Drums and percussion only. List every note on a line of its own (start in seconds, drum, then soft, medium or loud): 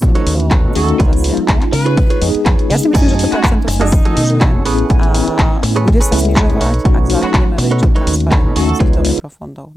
0.02 kick loud
0.02 closed hi-hat medium
0.15 closed hi-hat medium
0.27 open hi-hat loud
0.40 closed hi-hat soft
0.51 kick loud
0.51 clap loud
0.51 closed hi-hat medium
0.75 open hi-hat medium
0.89 closed hi-hat soft
1.00 kick loud
1.00 closed hi-hat medium
1.13 closed hi-hat soft
1.24 open hi-hat loud
1.37 closed hi-hat soft
1.48 kick loud
1.48 clap loud
1.48 closed hi-hat medium
1.61 clap soft
1.61 closed hi-hat soft
1.73 open hi-hat loud
1.86 closed hi-hat medium
1.97 kick loud
1.97 closed hi-hat medium
2.10 closed hi-hat medium
2.22 open hi-hat loud
2.35 closed hi-hat soft
2.46 kick loud
2.46 clap loud
2.46 closed hi-hat medium
2.59 closed hi-hat soft
2.70 open hi-hat medium
2.83 closed hi-hat soft
2.95 kick loud
2.95 closed hi-hat medium
2.95 crash medium
3.19 open hi-hat loud
3.32 clap soft
3.32 closed hi-hat soft
3.43 kick loud
3.43 clap loud
3.43 closed hi-hat medium
3.68 open hi-hat loud
3.81 closed hi-hat medium
3.92 kick loud
3.92 closed hi-hat medium
4.05 closed hi-hat medium
4.17 open hi-hat loud
4.30 closed hi-hat soft
4.41 kick loud
4.41 clap loud
4.41 closed hi-hat medium
4.66 open hi-hat loud
4.79 closed hi-hat soft
4.90 kick loud
4.90 closed hi-hat medium
5.03 closed hi-hat soft
5.14 open hi-hat loud
5.28 closed hi-hat soft
5.39 kick loud
5.39 clap loud
5.39 closed hi-hat medium
5.63 open hi-hat loud
5.76 closed hi-hat medium
5.88 kick loud
5.88 closed hi-hat medium
6.01 closed hi-hat medium
6.12 open hi-hat loud
6.25 closed hi-hat soft
6.36 kick loud
6.36 clap loud
6.36 closed hi-hat medium
6.50 closed hi-hat soft
6.61 open hi-hat loud
6.74 closed hi-hat soft
6.85 kick loud
6.85 closed hi-hat medium
7.10 open hi-hat loud
7.23 clap soft
7.23 closed hi-hat soft
7.34 kick loud
7.34 clap loud
7.34 closed hi-hat medium
7.58 open hi-hat loud
7.71 closed hi-hat soft
7.83 kick loud
7.83 closed hi-hat medium
7.96 closed hi-hat medium
8.07 open hi-hat loud
8.20 closed hi-hat soft
8.32 kick loud
8.32 clap loud
8.32 closed hi-hat medium
8.56 open hi-hat loud
8.69 closed hi-hat soft
8.80 kick loud
8.80 closed hi-hat medium
8.93 closed hi-hat soft
9.05 open hi-hat loud